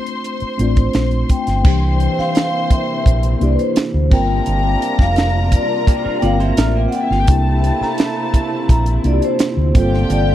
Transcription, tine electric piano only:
0, 0, Header, 1, 2, 480
1, 0, Start_track
1, 0, Tempo, 705053
1, 1121, Time_signature, 4, 2, 24, 8
1, 7042, End_track
2, 0, Start_track
2, 0, Title_t, "Tine electric piano"
2, 0, Program_c, 0, 4
2, 0, Control_c, 0, 64, 127
2, 0, Note_on_c, 0, 57, 77
2, 0, Note_on_c, 0, 60, 68
2, 0, Note_on_c, 0, 62, 68
2, 0, Note_on_c, 0, 65, 81
2, 393, Note_off_c, 0, 57, 0
2, 393, Note_on_c, 0, 57, 76
2, 400, Note_off_c, 0, 60, 0
2, 400, Note_on_c, 0, 60, 75
2, 408, Note_off_c, 0, 62, 0
2, 408, Note_on_c, 0, 62, 69
2, 414, Note_off_c, 0, 65, 0
2, 414, Note_on_c, 0, 65, 78
2, 1016, Note_off_c, 0, 57, 0
2, 1019, Note_off_c, 0, 60, 0
2, 1023, Note_off_c, 0, 62, 0
2, 1027, Note_off_c, 0, 65, 0
2, 1113, Note_on_c, 0, 58, 67
2, 1120, Note_on_c, 0, 62, 59
2, 1131, Control_c, 0, 64, 0
2, 1131, Note_on_c, 0, 52, 59
2, 1138, Note_on_c, 0, 67, 73
2, 1255, Control_c, 0, 64, 127
2, 1942, Note_off_c, 0, 58, 0
2, 1946, Note_off_c, 0, 62, 0
2, 1952, Note_off_c, 0, 52, 0
2, 1955, Note_off_c, 0, 67, 0
2, 2315, Note_on_c, 0, 58, 72
2, 2321, Note_on_c, 0, 62, 66
2, 2332, Note_on_c, 0, 64, 67
2, 2336, Note_on_c, 0, 67, 74
2, 2784, Note_off_c, 0, 58, 0
2, 2792, Note_on_c, 0, 58, 76
2, 2801, Note_off_c, 0, 62, 0
2, 2802, Note_on_c, 0, 60, 69
2, 2806, Note_off_c, 0, 64, 0
2, 2808, Note_on_c, 0, 65, 67
2, 2809, Note_off_c, 0, 67, 0
2, 2809, Control_c, 0, 64, 0
2, 2815, Note_on_c, 0, 70, 85
2, 2930, Control_c, 0, 64, 127
2, 3622, Note_off_c, 0, 58, 0
2, 3627, Note_off_c, 0, 60, 0
2, 3630, Note_off_c, 0, 65, 0
2, 3633, Note_off_c, 0, 70, 0
2, 4233, Note_on_c, 0, 58, 76
2, 4240, Note_on_c, 0, 60, 67
2, 4248, Note_on_c, 0, 65, 70
2, 4258, Note_on_c, 0, 70, 88
2, 4856, Note_off_c, 0, 58, 0
2, 4859, Note_off_c, 0, 60, 0
2, 4863, Note_off_c, 0, 65, 0
2, 4868, Note_off_c, 0, 70, 0
2, 4955, Note_on_c, 0, 58, 65
2, 4958, Note_on_c, 0, 62, 62
2, 4966, Note_on_c, 0, 64, 66
2, 4971, Control_c, 0, 64, 0
2, 4975, Note_on_c, 0, 67, 70
2, 5089, Control_c, 0, 64, 127
2, 5783, Note_off_c, 0, 58, 0
2, 5785, Note_off_c, 0, 62, 0
2, 5789, Note_off_c, 0, 64, 0
2, 5793, Note_off_c, 0, 67, 0
2, 6152, Note_on_c, 0, 58, 76
2, 6161, Note_on_c, 0, 62, 70
2, 6167, Note_on_c, 0, 64, 63
2, 6176, Note_on_c, 0, 65, 66
2, 6213, Note_off_c, 0, 65, 0
2, 6218, Note_on_c, 0, 67, 81
2, 6621, Note_off_c, 0, 58, 0
2, 6629, Note_on_c, 0, 58, 75
2, 6635, Note_on_c, 0, 60, 68
2, 6641, Note_off_c, 0, 62, 0
2, 6642, Note_on_c, 0, 65, 70
2, 6644, Note_off_c, 0, 64, 0
2, 6650, Note_on_c, 0, 69, 85
2, 6651, Control_c, 0, 64, 0
2, 6670, Note_off_c, 0, 67, 0
2, 6751, Control_c, 0, 64, 127
2, 7042, Note_off_c, 0, 58, 0
2, 7042, Note_off_c, 0, 60, 0
2, 7042, Note_off_c, 0, 65, 0
2, 7042, Note_off_c, 0, 69, 0
2, 7042, End_track
0, 0, End_of_file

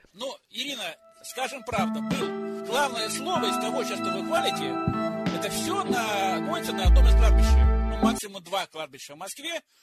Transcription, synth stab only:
0, 0, Header, 1, 2, 480
1, 0, Start_track
1, 0, Tempo, 789474
1, 322, Time_signature, 4, 2, 24, 8
1, 4976, End_track
2, 0, Start_track
2, 0, Title_t, "Synth stab"
2, 0, Program_c, 0, 62
2, 1041, Note_on_c, 0, 60, 67
2, 1042, Note_on_c, 0, 67, 85
2, 1043, Note_on_c, 0, 57, 78
2, 1156, Note_off_c, 0, 60, 0
2, 1157, Note_off_c, 0, 57, 0
2, 1157, Note_off_c, 0, 67, 0
2, 2961, Note_on_c, 0, 57, 86
2, 2961, Note_on_c, 0, 60, 84
2, 2961, Note_on_c, 0, 67, 99
2, 3132, Note_off_c, 0, 57, 0
2, 3132, Note_off_c, 0, 60, 0
2, 3132, Note_off_c, 0, 67, 0
2, 3585, Note_on_c, 0, 57, 81
2, 3585, Note_on_c, 0, 60, 73
2, 3585, Note_on_c, 0, 67, 94
2, 3722, Note_off_c, 0, 57, 0
2, 3722, Note_off_c, 0, 60, 0
2, 3722, Note_off_c, 0, 67, 0
2, 4880, Note_on_c, 0, 60, 72
2, 4880, Note_on_c, 0, 67, 88
2, 4881, Note_on_c, 0, 57, 80
2, 4976, Note_off_c, 0, 57, 0
2, 4976, Note_off_c, 0, 60, 0
2, 4976, Note_off_c, 0, 67, 0
2, 4976, End_track
0, 0, End_of_file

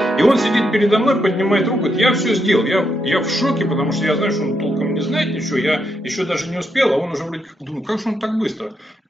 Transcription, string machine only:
0, 0, Header, 1, 2, 480
1, 0, Start_track
1, 0, Key_signature, 4, "minor"
1, 0, Tempo, 500000
1, 7716, End_track
2, 0, Start_track
2, 0, Title_t, "String machine"
2, 0, Program_c, 0, 50
2, 0, Note_on_c, 0, 51, 78
2, 0, Note_on_c, 0, 56, 73
2, 0, Note_on_c, 0, 59, 70
2, 0, Note_on_c, 0, 66, 84
2, 584, Note_off_c, 0, 56, 0
2, 602, Note_off_c, 0, 51, 0
2, 602, Note_off_c, 0, 66, 0
2, 623, Note_on_c, 0, 61, 70
2, 624, Note_on_c, 0, 52, 81
2, 624, Note_on_c, 0, 54, 70
2, 624, Note_on_c, 0, 66, 83
2, 2660, Note_off_c, 0, 59, 0
2, 2678, Note_off_c, 0, 52, 0
2, 2678, Note_off_c, 0, 54, 0
2, 2678, Note_off_c, 0, 61, 0
2, 2678, Note_off_c, 0, 66, 0
2, 2698, Note_on_c, 0, 56, 71
2, 2699, Note_on_c, 0, 52, 80
2, 2699, Note_on_c, 0, 59, 71
2, 2699, Note_on_c, 0, 61, 71
2, 2699, Note_on_c, 0, 68, 84
2, 6994, Note_off_c, 0, 52, 0
2, 6994, Note_off_c, 0, 56, 0
2, 6995, Note_off_c, 0, 59, 0
2, 6995, Note_off_c, 0, 61, 0
2, 6995, Note_off_c, 0, 68, 0
2, 7716, End_track
0, 0, End_of_file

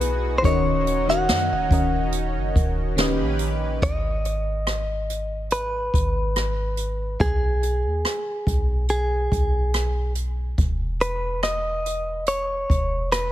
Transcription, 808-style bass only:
0, 0, Header, 1, 2, 480
1, 0, Start_track
1, 0, Key_signature, 5, "minor"
1, 0, Tempo, 845070
1, 251, Time_signature, 4, 2, 24, 8
1, 7565, End_track
2, 0, Start_track
2, 0, Title_t, "808-style bass"
2, 0, Program_c, 0, 38
2, 0, Note_on_c, 0, 35, 101
2, 234, Note_off_c, 0, 35, 0
2, 251, Note_on_c, 0, 27, 105
2, 732, Note_on_c, 0, 42, 105
2, 741, Note_off_c, 0, 27, 0
2, 862, Note_on_c, 0, 27, 98
2, 871, Note_off_c, 0, 42, 0
2, 966, Note_off_c, 0, 27, 0
2, 971, Note_on_c, 0, 27, 101
2, 1342, Note_on_c, 0, 30, 100
2, 1350, Note_off_c, 0, 27, 0
2, 1446, Note_off_c, 0, 30, 0
2, 1453, Note_on_c, 0, 27, 104
2, 1822, Note_on_c, 0, 34, 100
2, 1830, Note_off_c, 0, 27, 0
2, 2154, Note_off_c, 0, 34, 0
2, 2171, Note_on_c, 0, 32, 108
2, 3348, Note_off_c, 0, 32, 0
2, 3373, Note_on_c, 0, 32, 100
2, 4069, Note_off_c, 0, 32, 0
2, 4091, Note_on_c, 0, 35, 100
2, 4461, Note_on_c, 0, 39, 90
2, 4470, Note_off_c, 0, 35, 0
2, 4566, Note_off_c, 0, 39, 0
2, 4810, Note_on_c, 0, 35, 102
2, 5271, Note_off_c, 0, 35, 0
2, 5293, Note_on_c, 0, 35, 99
2, 5989, Note_off_c, 0, 35, 0
2, 6011, Note_on_c, 0, 28, 110
2, 7188, Note_off_c, 0, 28, 0
2, 7213, Note_on_c, 0, 28, 101
2, 7565, Note_off_c, 0, 28, 0
2, 7565, End_track
0, 0, End_of_file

